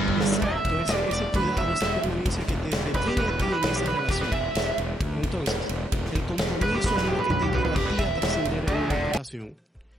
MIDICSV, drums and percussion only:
0, 0, Header, 1, 2, 480
1, 0, Start_track
1, 0, Tempo, 458716
1, 443, Time_signature, 4, 2, 24, 8
1, 9601, End_track
2, 0, Start_track
2, 0, Title_t, "Drums"
2, 83, Note_on_c, 9, 36, 68
2, 188, Note_off_c, 9, 36, 0
2, 215, Note_on_c, 9, 38, 86
2, 320, Note_off_c, 9, 38, 0
2, 336, Note_on_c, 9, 38, 88
2, 438, Note_on_c, 9, 51, 82
2, 440, Note_off_c, 9, 38, 0
2, 440, Note_on_c, 9, 36, 102
2, 543, Note_off_c, 9, 51, 0
2, 545, Note_off_c, 9, 36, 0
2, 678, Note_on_c, 9, 51, 72
2, 679, Note_on_c, 9, 36, 84
2, 782, Note_off_c, 9, 51, 0
2, 784, Note_off_c, 9, 36, 0
2, 915, Note_on_c, 9, 51, 83
2, 931, Note_on_c, 9, 38, 106
2, 1020, Note_off_c, 9, 51, 0
2, 1035, Note_off_c, 9, 38, 0
2, 1161, Note_on_c, 9, 51, 74
2, 1266, Note_off_c, 9, 51, 0
2, 1401, Note_on_c, 9, 36, 100
2, 1405, Note_on_c, 9, 51, 91
2, 1506, Note_off_c, 9, 36, 0
2, 1510, Note_off_c, 9, 51, 0
2, 1641, Note_on_c, 9, 36, 75
2, 1643, Note_on_c, 9, 51, 69
2, 1746, Note_off_c, 9, 36, 0
2, 1748, Note_off_c, 9, 51, 0
2, 1887, Note_on_c, 9, 51, 94
2, 1902, Note_on_c, 9, 38, 98
2, 1991, Note_off_c, 9, 51, 0
2, 2007, Note_off_c, 9, 38, 0
2, 2127, Note_on_c, 9, 51, 72
2, 2231, Note_off_c, 9, 51, 0
2, 2360, Note_on_c, 9, 51, 94
2, 2361, Note_on_c, 9, 36, 100
2, 2465, Note_off_c, 9, 51, 0
2, 2466, Note_off_c, 9, 36, 0
2, 2506, Note_on_c, 9, 38, 31
2, 2600, Note_on_c, 9, 36, 84
2, 2603, Note_on_c, 9, 51, 75
2, 2610, Note_off_c, 9, 38, 0
2, 2704, Note_off_c, 9, 36, 0
2, 2708, Note_off_c, 9, 51, 0
2, 2840, Note_on_c, 9, 51, 92
2, 2856, Note_on_c, 9, 38, 105
2, 2945, Note_off_c, 9, 51, 0
2, 2960, Note_off_c, 9, 38, 0
2, 3077, Note_on_c, 9, 36, 77
2, 3078, Note_on_c, 9, 51, 73
2, 3182, Note_off_c, 9, 36, 0
2, 3183, Note_off_c, 9, 51, 0
2, 3316, Note_on_c, 9, 51, 77
2, 3317, Note_on_c, 9, 36, 100
2, 3421, Note_off_c, 9, 51, 0
2, 3422, Note_off_c, 9, 36, 0
2, 3550, Note_on_c, 9, 51, 65
2, 3556, Note_on_c, 9, 36, 77
2, 3655, Note_off_c, 9, 51, 0
2, 3661, Note_off_c, 9, 36, 0
2, 3793, Note_on_c, 9, 51, 89
2, 3809, Note_on_c, 9, 38, 101
2, 3898, Note_off_c, 9, 51, 0
2, 3913, Note_off_c, 9, 38, 0
2, 4034, Note_on_c, 9, 51, 70
2, 4139, Note_off_c, 9, 51, 0
2, 4275, Note_on_c, 9, 49, 85
2, 4276, Note_on_c, 9, 36, 101
2, 4380, Note_off_c, 9, 49, 0
2, 4381, Note_off_c, 9, 36, 0
2, 4418, Note_on_c, 9, 38, 33
2, 4520, Note_on_c, 9, 36, 81
2, 4522, Note_off_c, 9, 38, 0
2, 4523, Note_on_c, 9, 51, 71
2, 4624, Note_off_c, 9, 36, 0
2, 4628, Note_off_c, 9, 51, 0
2, 4763, Note_on_c, 9, 51, 90
2, 4779, Note_on_c, 9, 38, 100
2, 4868, Note_off_c, 9, 51, 0
2, 4883, Note_off_c, 9, 38, 0
2, 5001, Note_on_c, 9, 51, 69
2, 5105, Note_off_c, 9, 51, 0
2, 5238, Note_on_c, 9, 36, 105
2, 5238, Note_on_c, 9, 51, 90
2, 5342, Note_off_c, 9, 36, 0
2, 5342, Note_off_c, 9, 51, 0
2, 5477, Note_on_c, 9, 36, 79
2, 5477, Note_on_c, 9, 51, 74
2, 5582, Note_off_c, 9, 36, 0
2, 5582, Note_off_c, 9, 51, 0
2, 5712, Note_on_c, 9, 51, 97
2, 5728, Note_on_c, 9, 38, 106
2, 5817, Note_off_c, 9, 51, 0
2, 5832, Note_off_c, 9, 38, 0
2, 5956, Note_on_c, 9, 51, 76
2, 6060, Note_off_c, 9, 51, 0
2, 6194, Note_on_c, 9, 51, 95
2, 6198, Note_on_c, 9, 36, 93
2, 6299, Note_off_c, 9, 51, 0
2, 6302, Note_off_c, 9, 36, 0
2, 6333, Note_on_c, 9, 38, 31
2, 6438, Note_off_c, 9, 38, 0
2, 6439, Note_on_c, 9, 36, 83
2, 6440, Note_on_c, 9, 51, 74
2, 6544, Note_off_c, 9, 36, 0
2, 6545, Note_off_c, 9, 51, 0
2, 6675, Note_on_c, 9, 51, 92
2, 6690, Note_on_c, 9, 38, 105
2, 6779, Note_off_c, 9, 51, 0
2, 6795, Note_off_c, 9, 38, 0
2, 6919, Note_on_c, 9, 51, 71
2, 6920, Note_on_c, 9, 36, 79
2, 7023, Note_off_c, 9, 51, 0
2, 7024, Note_off_c, 9, 36, 0
2, 7160, Note_on_c, 9, 36, 96
2, 7176, Note_on_c, 9, 38, 57
2, 7265, Note_off_c, 9, 36, 0
2, 7280, Note_off_c, 9, 38, 0
2, 7294, Note_on_c, 9, 38, 58
2, 7399, Note_off_c, 9, 38, 0
2, 7399, Note_on_c, 9, 48, 69
2, 7504, Note_off_c, 9, 48, 0
2, 7522, Note_on_c, 9, 48, 67
2, 7626, Note_off_c, 9, 48, 0
2, 7640, Note_on_c, 9, 47, 85
2, 7745, Note_off_c, 9, 47, 0
2, 7765, Note_on_c, 9, 45, 82
2, 7870, Note_off_c, 9, 45, 0
2, 7878, Note_on_c, 9, 43, 94
2, 7983, Note_off_c, 9, 43, 0
2, 8003, Note_on_c, 9, 43, 88
2, 8108, Note_off_c, 9, 43, 0
2, 8118, Note_on_c, 9, 49, 81
2, 8118, Note_on_c, 9, 55, 73
2, 8120, Note_on_c, 9, 36, 104
2, 8222, Note_off_c, 9, 49, 0
2, 8222, Note_off_c, 9, 55, 0
2, 8224, Note_off_c, 9, 36, 0
2, 8356, Note_on_c, 9, 51, 71
2, 8360, Note_on_c, 9, 36, 87
2, 8460, Note_off_c, 9, 51, 0
2, 8464, Note_off_c, 9, 36, 0
2, 8599, Note_on_c, 9, 51, 86
2, 8615, Note_on_c, 9, 38, 96
2, 8704, Note_off_c, 9, 51, 0
2, 8719, Note_off_c, 9, 38, 0
2, 8844, Note_on_c, 9, 51, 71
2, 8949, Note_off_c, 9, 51, 0
2, 9079, Note_on_c, 9, 36, 102
2, 9080, Note_on_c, 9, 51, 86
2, 9184, Note_off_c, 9, 36, 0
2, 9185, Note_off_c, 9, 51, 0
2, 9315, Note_on_c, 9, 51, 67
2, 9316, Note_on_c, 9, 36, 79
2, 9420, Note_off_c, 9, 51, 0
2, 9421, Note_off_c, 9, 36, 0
2, 9556, Note_on_c, 9, 51, 90
2, 9601, Note_off_c, 9, 51, 0
2, 9601, End_track
0, 0, End_of_file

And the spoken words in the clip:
o Exacto, cuidado. ese, ese cuidado, esa permanencia que te retiene a ti en esa relación. Entonces, el compromiso es lo que te lleva a ti a trascender en una relación.